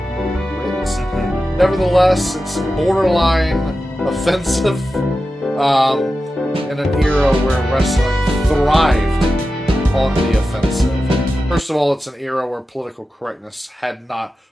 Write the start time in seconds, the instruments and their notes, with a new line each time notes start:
Already playing: upright bass B1, grand piano G2, horn section B3 D4 F#4 A4, string section D5 F#5 B5
0.17 grand piano G3 D4 F#4 B4
0.25 grand piano G3 D4 F#4 B4
0.34 upright bass D2, horn section D4 F#4 B4
0.64 grand piano G3 D4 F#4 D5
0.73 grand piano G3 D4 F#4 D5
0.82 upright bass E1, horn section B3 D4 F#4
1.12 upright bass D#1, grand piano G3 D4 F#4 B4
1.22 grand piano G3 D4 F#4 D5
1.28 upright bass E1, grand piano E3, horn section B3 D4 G4, string section D5 E5
1.60 upright bass B1, grand piano G3 D4 E4 B4, horn section D4 A4
1.78 upright bass A1
2.08 grand piano G3 D4 E4 D5, horn section A#3 B3 G4
2.16 grand piano G3 D4 E4 G4
2.24 upright bass G1, grand piano G2, string section D#5 F5
2.55 grand piano G3 D#4 F4 B4
2.64 grand piano G3 D#4 F4 B4
2.73 upright bass A#1
3.02 upright bass B1, grand piano G3 D#4 F4 C#5
3.11 grand piano G3 D#4 F4 B4
3.20 upright bass C2, grand piano C3, string section C5 E5
3.51 upright bass A1, grand piano G3 C4 E4 B4
3.68 upright bass G1
3.99 grand piano G3 C4 E4 B4
4.07 grand piano G3 C4 E4 B4
4.16 upright bass A1
4.46 upright bass B1, grand piano G3 C4 E4 B4
4.54 grand piano G3 C4 E4 B4
4.63 upright bass C2
4.94 upright bass C#2, grand piano G3 C4 E4 B4
5.02 grand piano G3 C4 E4 B4
5.11 grand piano D3, string section D5 A5
5.42 grand piano A3 D4 G4 C5
5.89 grand piano A3 D4 G4 A4
5.98 grand piano A3 D4 G4 C5
6.07 grand piano D3, string section F#5 A5
6.36 grand piano A3 D4 F#4 C5
6.45 grand piano A3 D4 F#4 C5
6.54 snare
6.84 grand piano A3 D4 F#4 C5, mid tom
6.93 grand piano A3 D4 F#4 B4, floor tom
7.01 upright bass G1, grand piano G2, tonewheel organ G3 B3 D4 A#4 F#5, horn section B3 D4 G4, kick, crash
7.08 tonewheel organ B4
7.31 grand piano G3 B3 D4 F#4 B4, snare, closed hi-hat
7.49 upright bass D2, horn section D4 F#4 A4, closed hi-hat
7.79 grand piano G3 B3 D4 F#4 D5, kick, snare, closed hi-hat
7.96 upright bass G1, horn section D4 F#4 B4, kick, closed hi-hat
8.27 grand piano G3 B3 D4 F#4 A4, snare, closed hi-hat
8.44 upright bass E1, horn section B3 D4 F#4, kick, closed hi-hat
8.74 upright bass D#1, grand piano G3 B3 D4 F#4 B4, kick, snare, closed hi-hat
8.91 upright bass E1, grand piano E3, tonewheel organ G3 B3 D4 E4 B4, horn section B3 D4 G4, kick, closed hi-hat
9.21 grand piano G3 B3 D4 E4 B4, horn section D4 A4, snare, closed hi-hat
9.38 upright bass B1, closed hi-hat
9.68 grand piano G3 B3 D4 E4 A4, horn section A#3 B3 G4, kick, snare, closed hi-hat
9.85 upright bass G1, grand piano G2, tonewheel organ B2 G3 D#4 F4 A#4, kick, closed hi-hat
10.15 upright bass D#2, grand piano G3 B3 D#4 F4 A#4, snare, closed hi-hat
10.32 upright bass A#1, tonewheel organ A#4, kick, closed hi-hat
10.63 upright bass B1, grand piano G3 B3 D#4 F4 A#4, kick, snare, closed hi-hat
10.79 upright bass C2, grand piano C3, tonewheel organ G3 B3 C4 E4 B4, kick, closed hi-hat
11.09 grand piano G3 B3 C4 E4 B4, snare, closed hi-hat
11.27 upright bass B1, closed hi-hat
11.57 grand piano G3 B3 C4 E4 A4, kick, snare, closed hi-hat